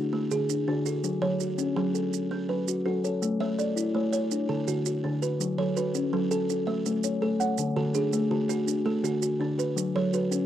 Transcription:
Already playing: D4 E4 F#4
0.13 A3
0.31 D3 G#4, maracas
0.49 D4, maracas
0.68 D3 D4 F#4
0.86 F#4 A4, maracas
1.04 F#3, maracas
1.22 F#3 C#5
1.40 F#4, maracas
1.58 C#4, maracas
1.76 F#3 G#4
1.94 A4, maracas
2.13 maracas
2.31 C#4
2.49 F#3 B4
2.68 F#4, maracas
2.86 F#3 F#4 A4
3.04 A4 C#5, maracas
3.22 A3, maracas
3.40 A3 C#5 E5
3.59 A4 D5, maracas
3.76 E4, maracas
3.95 A3 C#5
4.13 C#5, maracas
4.31 D4, maracas
4.49 D3 A4
4.68 D3 F#4, maracas
4.86 F#4, maracas
5.04 D3 D4
5.22 F#4 B4, maracas
5.41 F#3, maracas
5.58 F#3 A4 C#5
5.77 F#4 B4, maracas
5.95 C#4, maracas
6.13 F#3 A4
6.31 A4, maracas
6.50 A4, maracas
6.67 A3 E5
6.86 A3, maracas
7.04 C#5, maracas
7.22 A3 A4
7.40 C#5 F#5, maracas
7.58 D3, maracas
7.76 D3 F#4 A4
7.95 D4 G#4, maracas
8.13 A3, maracas
8.31 D3 F#4
8.49 F#4, maracas
8.67 D4, maracas
8.86 A3 A4
9.03 D3 F#4, maracas
9.22 F#4, maracas
9.40 D3 D4
9.58 F#4 B4, maracas
9.76 F#3, maracas
9.95 F#3 A4 C#5
10.13 F#4 B4, maracas
10.31 C#4, maracas

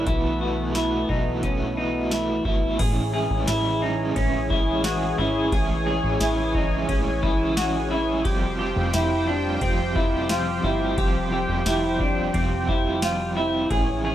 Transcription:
Already playing: E3
0.05 B1 B2 E3 A3 B3 E4 F#4, kick, closed hi-hat
0.09 B4
0.39 E4 F#4 B4
0.45 A3
0.73 A3 E4, snare, closed hi-hat
0.77 F#4 B4
1.08 B1 D#4 E4 F#4 B4, kick
1.13 A3
1.42 B2 E3 A3 C#4 E4 F#4 B4, kick, closed hi-hat
1.75 D#4 F#4 B4
1.79 A3 E4
2.10 A3 E4, snare, closed hi-hat
2.14 F#4 B4
2.44 G#1 E4 F#4 B4, kick
2.49 A3
2.78 A1 A2 E3 G#3 C#4 E4 G#4 C#5 G#5, kick, crash, ride
3.12 C#4 E4 G#4
3.18 G#3
3.30 A1
3.46 A1 E3 G#3 C#4 E4, snare, ride, tambourine
3.51 E4
3.80 C#4 D#4 E4
3.86 G#3
4.14 A1 A2 E3 G#3 C#4, kick, ride
4.18 E4
4.48 C#4 E4, kick
4.54 G#3
4.82 E3 G#3 F#4, snare, ride, tambourine
4.86 C#4 E4
5.17 G#1 C#4 E4
5.23 G#3
5.52 A1 A2 E3 G#3 C#4 E4 G#4, kick, ride
5.85 C#4 E4 G#4
5.91 G#3
6.04 A1
6.19 A1 E3 G#3 E4, snare, ride, tambourine
6.23 C#4 E4
6.53 C#4 D#4 E4, kick
6.59 G#3
6.87 A1 A2 E3 G#3 C#4 E4, kick, ride
7.21 C#4 E4, kick
7.26 G#3
7.56 E3 G#3 C#4 F#4, snare, ride, tambourine
7.61 E4
7.89 C#4 E4
7.95 G#3
8.24 F1 F3 G3 C4 F4 G4 C5 G5, kick, ride
8.57 C4 F4 G4
8.63 G3
8.76 F1
8.92 F1 F3 G3 C4 E4, snare, ride, tambourine
8.98 F4
9.26 C4 D4 F4
9.32 G3
9.60 F1 F3 G3 C4, kick, ride
9.65 F4
9.94 C4 E4 F4, kick
10.00 G3
10.28 F3 G3 C4 F4, snare, ride, tambourine
10.34 F4
10.62 G1 C4 E4 F4
10.68 G3
10.96 F1 F3 G3 C4 F4 G4 G5, kick, ride
11.30 C4 F4 G4
11.36 G3
11.49 F1
11.64 F1 F3 G3 E4, snare, ride, tambourine
11.68 C4 F4
11.98 C4 D4 F4, kick
12.04 G3
12.33 F1 F3 G3 C4 F4, kick, ride
12.67 C4 E4 F4, kick
12.72 G3
13.01 F3 G3 C4 F4, snare, ride, tambourine
13.06 F4
13.35 C4 E4 F4
13.40 G3
13.70 A1 A2 E3 G#3 C#4 G#4 C#5 G#5, kick, ride
13.74 E4
14.04 C#4 E4 G#4
14.09 G#3

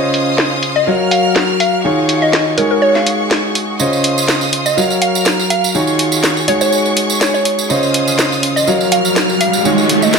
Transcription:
Already playing: C#3 C#4 F4 C5 C#5 D#5 F5 C6 D#6
0.14 open hi-hat
0.38 snare
0.63 open hi-hat
0.76 D#5
0.87 F#3 F#4 A#4 C#5 F5 F6
1.11 F5, open hi-hat
1.36 snare
1.60 F5, open hi-hat
1.84 D#3 D#4 F4 F#4 G#4 C#5 D#5 F5 C#6
2.09 open hi-hat
2.22 D#5
2.33 D#5, snare
2.58 G#3 D#4 F#4 G#4 A#4 C#5 C#6, open hi-hat
2.71 A#4
2.82 C#5
2.95 F5, snare
3.07 open hi-hat
3.31 snare
3.55 open hi-hat
3.80 C#3 C#4 F4 C5 C#5 D#5 F5 C6 D#6, tambourine
3.93 tambourine
4.04 open hi-hat
4.18 tambourine
4.28 snare, tambourine
4.41 tambourine
4.53 open hi-hat
4.66 D#5, tambourine
4.77 F#3 F#4 A#4 C#5 F5 F6, tambourine
4.90 tambourine
5.02 F5, open hi-hat
5.15 tambourine
5.25 snare, tambourine
5.39 tambourine
5.50 F5, open hi-hat
5.64 tambourine
5.75 D#3 D#4 F4 F#4 G#4 C#5 D#5 F5 C#6, tambourine
5.87 tambourine
5.99 open hi-hat
6.12 tambourine
6.24 snare, tambourine
6.37 tambourine
6.48 G#3 D#4 F#4 G#4 C#5, open hi-hat
6.61 C#5, tambourine
6.72 tambourine
6.85 tambourine
6.97 open hi-hat
7.10 tambourine
7.21 C#5, snare, tambourine
7.34 C#5, tambourine
7.45 open hi-hat
7.59 tambourine
7.70 C#3 C#4 F4 C5 C#5 D#5 F5 C6 D#6, tambourine, riser
7.83 tambourine
7.94 open hi-hat
8.07 tambourine
8.19 snare, tambourine
8.32 tambourine
8.43 open hi-hat
8.56 D#5, tambourine
8.67 F#3 F#4 A#4 C#5 F5 F6, tambourine
8.81 tambourine
8.92 F5, open hi-hat
9.05 tambourine
9.16 snare, tambourine
9.29 tambourine
9.41 F5, open hi-hat
9.53 tambourine
9.65 D#3 D#4 F4 F#4 G#4 C#5 D#5 F5 C#6, tambourine
9.78 tambourine
9.89 open hi-hat
10.02 D#5, tambourine
10.13 D#5, snare, tambourine

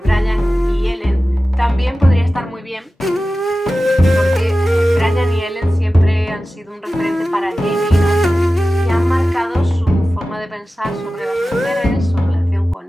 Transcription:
0.05 F1 F4, frame drum, tombak dum
0.38 tombak tek, frame drum
1.04 C2, tombak tek, frame drum
1.37 tombak tek
1.45 tombak ka
1.53 tombak tek
1.61 tombak ka
1.69 tombak tek, frame drum
1.79 tombak ka
1.87 tombak tek
1.95 tombak ka
2.02 F2, frame drum, tombak dum
2.35 tombak tek, frame drum
3.00 G4, tombak tek, frame drum
3.08 F4
3.16 G4
3.35 G#4
3.50 tombak ka
3.66 C5, tombak tek, frame drum
3.98 F2 C5, frame drum, tombak dum
4.33 G#4, tombak tek
4.39 A#4
4.50 G#4
4.67 A#4
4.97 G#4, tombak tek, frame drum
5.47 tombak ka
5.62 F2, tombak tek, frame drum
5.95 F2, tombak dum, frame drum
6.27 tombak tek, frame drum
6.86 F4
6.92 E4, tombak tek, frame drum
7.26 F4
7.44 tombak ka
7.51 A#4
7.58 G#4, tombak tek, frame drum
7.90 F2 G#4, frame drum, tombak dum
8.24 F4, tombak tek, frame drum
8.58 G4, tombak ka
8.89 F4, tombak tek, frame drum
9.22 tombak tek
9.38 tombak ka
9.55 F2, tombak tek, frame drum
9.71 tombak ka
9.87 F2, tombak dum, frame drum
10.21 tombak tek, frame drum
10.85 G#4, tombak tek, frame drum
11.19 A#4
11.36 tombak ka
11.52 C#5, tombak tek, frame drum
11.84 F2, frame drum, tombak dum
12.17 tombak tek, frame drum

